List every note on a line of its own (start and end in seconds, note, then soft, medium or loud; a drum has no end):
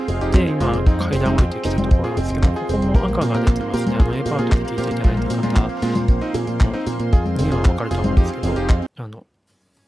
0.00 2.91 G#4 medium
0.00 8.87 C5 medium
0.00 0.84 F5 medium
0.00 8.87 C6 medium
0.08 0.19 F1 loud
0.08 0.18 C4 medium
0.08 0.57 C4 medium
0.08 0.57 F4 medium
0.08 0.57 G#4 medium
0.08 0.57 D#5 medium
0.08 open hi-hat loud
0.08 tambourine medium
0.21 0.32 F1 medium
0.21 0.31 D#4 medium
0.21 0.31 G4 medium
0.21 closed hi-hat medium
0.21 tambourine soft
0.34 0.45 F2 medium
0.34 0.44 C4 medium
0.34 kick loud
0.34 clap loud
0.34 closed hi-hat medium
0.34 tambourine soft
0.47 0.57 C4 medium
0.47 closed hi-hat soft
0.47 tambourine soft
0.60 0.71 F1 medium
0.60 0.70 G#3 medium
0.60 0.78 C4 medium
0.60 0.78 F4 medium
0.60 0.70 F4 medium
0.60 0.78 G#4 medium
0.60 0.78 C5 medium
0.60 open hi-hat loud
0.60 tambourine medium
0.73 0.84 F1 medium
0.73 0.83 C4 medium
0.73 closed hi-hat medium
0.73 tambourine soft
0.86 1.07 F2 loud
0.86 0.96 C4 medium
0.86 0.96 D#4 medium
0.86 2.93 G5 medium
0.86 kick loud
0.86 closed hi-hat medium
0.86 tambourine soft
1.00 1.09 C4 medium
1.00 closed hi-hat soft
1.00 tambourine soft
1.00 high conga medium
1.13 1.23 F1 medium
1.13 1.62 C4 medium
1.13 1.23 C4 medium
1.13 1.62 F4 medium
1.13 1.62 G#4 medium
1.13 1.62 C5 medium
1.13 open hi-hat loud
1.13 tambourine medium
1.26 1.36 F1 loud
1.26 1.36 C4 medium
1.26 1.36 D#4 medium
1.26 closed hi-hat medium
1.26 tambourine soft
1.26 high conga medium
1.39 1.49 F2 medium
1.39 1.49 C4 medium
1.39 kick loud
1.39 clap loud
1.39 closed hi-hat medium
1.39 tambourine soft
1.52 1.62 C4 medium
1.52 closed hi-hat soft
1.52 tambourine soft
1.65 1.75 F1 medium
1.65 2.14 C4 medium
1.65 1.75 C4 medium
1.65 1.75 D#4 medium
1.65 2.14 F4 medium
1.65 2.14 G#4 medium
1.65 2.14 C5 medium
1.65 open hi-hat loud
1.65 tambourine medium
1.78 1.88 F1 loud
1.78 1.88 C4 medium
1.78 closed hi-hat medium
1.78 tambourine soft
1.78 high conga medium
1.91 2.01 F2 loud
1.91 2.01 C4 medium
1.91 kick loud
1.91 closed hi-hat medium
1.91 tambourine soft
2.04 2.14 F4 medium
2.04 2.14 G#4 medium
2.04 closed hi-hat soft
2.04 tambourine soft
2.17 2.27 F1 loud
2.17 2.66 C4 medium
2.17 2.27 C4 medium
2.17 2.66 F4 medium
2.17 2.66 G#4 medium
2.17 2.66 D#5 medium
2.17 open hi-hat loud
2.17 tambourine medium
2.30 2.40 F1 medium
2.30 2.40 C4 medium
2.30 closed hi-hat medium
2.30 tambourine soft
2.43 2.53 F2 medium
2.43 2.53 C4 medium
2.43 kick loud
2.43 clap loud
2.43 closed hi-hat medium
2.43 tambourine soft
2.56 2.66 F4 medium
2.56 2.66 G#4 loud
2.56 closed hi-hat soft
2.56 tambourine soft
2.69 2.80 F1 medium
2.69 2.87 C4 medium
2.69 2.79 C4 medium
2.69 2.87 F4 medium
2.69 2.87 G#4 medium
2.69 2.87 C5 loud
2.69 open hi-hat loud
2.69 tambourine medium
2.82 2.93 F1 medium
2.82 2.92 C4 medium
2.82 closed hi-hat medium
2.82 tambourine soft
2.95 3.15 A#1 loud
2.95 3.05 G4 medium
2.95 7.09 A#4 medium
2.95 3.05 A#4 loud
2.95 7.09 F5 medium
2.95 kick loud
2.95 closed hi-hat soft
2.95 tambourine soft
3.08 3.18 A#3 medium
3.08 closed hi-hat soft
3.08 tambourine soft
3.08 high conga medium
3.21 3.32 A#2 medium
3.21 3.70 F3 medium
3.21 3.70 A#3 medium
3.21 3.31 A#3 medium
3.21 3.70 C4 medium
3.21 3.70 F4 loud
3.21 open hi-hat loud
3.21 tambourine medium
3.34 3.45 A#2 loud
3.34 3.44 G4 medium
3.34 3.44 A#4 medium
3.34 closed hi-hat medium
3.34 tambourine soft
3.47 3.58 A#1 medium
3.47 3.57 A#3 medium
3.47 kick loud
3.47 clap loud
3.47 closed hi-hat medium
3.47 tambourine soft
3.61 3.70 A#3 medium
3.61 closed hi-hat soft
3.61 tambourine soft
3.73 3.84 A#2 medium
3.73 4.23 F3 medium
3.73 4.23 A#3 medium
3.73 4.23 C4 medium
3.73 4.23 F4 medium
3.73 3.83 G4 medium
3.73 3.84 A#4 medium
3.73 open hi-hat loud
3.73 tambourine medium
3.87 3.97 A#2 loud
3.87 3.96 A#3 medium
3.87 closed hi-hat medium
3.87 tambourine soft
3.87 high conga medium
4.00 4.10 A#1 loud
4.00 4.09 F4 medium
4.00 4.10 G#4 loud
4.00 kick loud
4.00 closed hi-hat medium
4.00 tambourine soft
4.13 4.23 A#3 medium
4.13 closed hi-hat soft
4.13 tambourine soft
4.26 4.36 A#2 loud
4.26 4.75 F3 medium
4.26 4.36 A#3 medium
4.26 4.75 A#3 medium
4.26 4.75 C4 medium
4.26 4.75 G4 medium
4.26 open hi-hat loud
4.26 tambourine medium
4.39 4.49 A#2 medium
4.39 4.49 F4 medium
4.39 4.49 G#4 loud
4.39 closed hi-hat medium
4.39 tambourine soft
4.52 4.62 A#1 medium
4.52 4.62 A#3 medium
4.52 kick loud
4.52 clap loud
4.52 closed hi-hat medium
4.52 tambourine soft
4.65 4.75 A#3 medium
4.65 closed hi-hat soft
4.65 tambourine soft
4.78 4.88 A#2 medium
4.78 4.96 F3 medium
4.78 4.88 A#3 medium
4.78 4.96 A#3 medium
4.78 4.96 C4 medium
4.78 4.96 F4 loud
4.78 4.88 G4 medium
4.78 open hi-hat loud
4.78 tambourine medium
4.91 5.01 A#2 medium
4.91 5.01 A#3 medium
4.91 closed hi-hat medium
4.91 tambourine soft
5.04 5.25 A#1 loud
5.04 5.14 G#3 medium
5.04 5.14 F4 medium
5.04 kick loud
5.04 closed hi-hat soft
5.04 tambourine soft
5.17 5.27 A#3 medium
5.17 closed hi-hat soft
5.17 tambourine soft
5.17 high conga medium
5.30 5.40 A#2 medium
5.30 5.79 F3 medium
5.30 5.40 A#3 medium
5.30 5.79 A#3 medium
5.30 5.79 C4 medium
5.30 5.79 F4 medium
5.30 open hi-hat loud
5.30 tambourine medium
5.43 5.53 A#2 loud
5.43 5.53 G#3 medium
5.43 5.53 F4 medium
5.43 closed hi-hat soft
5.43 tambourine soft
5.43 high conga medium
5.56 5.67 A#1 medium
5.56 5.66 A#3 medium
5.56 kick loud
5.56 clap loud
5.56 closed hi-hat medium
5.56 tambourine soft
5.69 5.79 A#3 medium
5.69 closed hi-hat soft
5.69 tambourine soft
5.82 5.93 A#2 medium
5.82 6.31 F3 medium
5.82 5.92 G#3 medium
5.82 6.31 A#3 medium
5.82 6.31 C4 medium
5.82 5.92 F4 loud
5.82 6.31 F4 medium
5.82 open hi-hat loud
5.82 tambourine medium
5.95 6.06 A#2 loud
5.95 6.05 A#3 medium
5.95 closed hi-hat medium
5.95 tambourine soft
5.95 high conga medium
6.08 6.19 A#1 loud
6.08 6.18 A#3 medium
6.08 kick loud
6.08 closed hi-hat medium
6.08 tambourine soft
6.21 6.31 C4 medium
6.21 6.31 D#4 medium
6.21 closed hi-hat soft
6.21 tambourine soft
6.34 6.45 A#2 loud
6.34 6.46 F3 medium
6.34 6.46 A#3 medium
6.34 6.44 A#3 medium
6.34 6.46 C4 medium
6.34 6.46 G#4 loud
6.34 open hi-hat loud
6.34 tambourine medium
6.47 6.58 A#2 medium
6.47 6.65 F3 medium
6.47 6.65 A#3 medium
6.47 6.57 A#3 medium
6.47 6.65 C4 medium
6.47 6.65 F4 medium
6.47 closed hi-hat medium
6.47 tambourine soft
6.60 6.71 A#1 medium
6.60 6.70 A#3 medium
6.60 kick loud
6.60 clap loud
6.60 closed hi-hat medium
6.60 tambourine soft
6.73 6.83 C4 medium
6.73 6.83 D#4 medium
6.73 closed hi-hat soft
6.73 tambourine soft
6.87 6.97 A#2 medium
6.87 7.11 F3 medium
6.87 7.11 A#3 medium
6.87 6.97 A#3 medium
6.87 7.11 C4 medium
6.87 7.11 F4 medium
6.87 open hi-hat loud
6.87 tambourine medium
7.00 7.10 A#2 medium
7.00 7.10 A#3 medium
7.00 closed hi-hat medium
7.00 tambourine soft
7.13 7.33 F2 loud
7.13 7.23 F4 medium
7.13 7.23 G#4 loud
7.13 8.87 G#4 medium
7.13 8.87 F5 medium
7.13 kick loud
7.13 closed hi-hat medium
7.13 tambourine soft
7.26 7.36 C4 medium
7.26 closed hi-hat soft
7.26 tambourine soft
7.26 high conga medium
7.39 7.49 F1 medium
7.39 7.88 C4 medium
7.39 7.49 C4 medium
7.39 7.88 F4 medium
7.39 7.88 G#4 medium
7.39 7.88 C5 loud
7.39 open hi-hat loud
7.39 tambourine medium
7.52 7.62 F1 loud
7.52 7.62 F4 medium
7.52 7.62 G#4 medium
7.52 closed hi-hat soft
7.52 tambourine soft
7.65 7.75 F2 medium
7.65 7.75 C4 medium
7.65 kick loud
7.65 clap loud
7.65 closed hi-hat medium
7.65 tambourine soft
7.78 7.88 C4 medium
7.78 closed hi-hat soft
7.78 tambourine soft
7.91 8.01 F1 medium
7.91 8.40 C4 medium
7.91 8.01 F4 medium
7.91 8.40 F4 medium
7.91 8.01 G#4 medium
7.91 8.40 G#4 medium
7.91 8.40 C5 medium
7.91 open hi-hat loud
7.91 tambourine medium
8.04 8.14 F1 loud
8.04 8.14 C4 medium
8.04 closed hi-hat medium
8.04 tambourine soft
8.04 high conga medium
8.17 8.27 F2 medium
8.17 8.27 D#4 medium
8.17 8.27 G4 medium
8.17 kick loud
8.17 closed hi-hat medium
8.17 tambourine soft
8.30 8.40 C4 medium
8.30 closed hi-hat soft
8.30 tambourine soft
8.43 8.53 F1 loud
8.43 8.87 C4 medium
8.43 8.53 C4 medium
8.43 8.87 F4 medium
8.43 8.87 G#4 medium
8.43 8.87 D#5 medium
8.43 open hi-hat loud
8.43 tambourine medium
8.56 8.66 F1 medium
8.56 8.66 D#4 medium
8.56 8.66 G4 medium
8.56 closed hi-hat medium
8.56 tambourine soft
8.69 8.80 F2 medium
8.69 8.79 C4 medium
8.69 kick loud
8.69 clap loud
8.69 closed hi-hat medium
8.69 tambourine soft
8.82 8.87 C4 medium
8.82 closed hi-hat soft
8.82 tambourine soft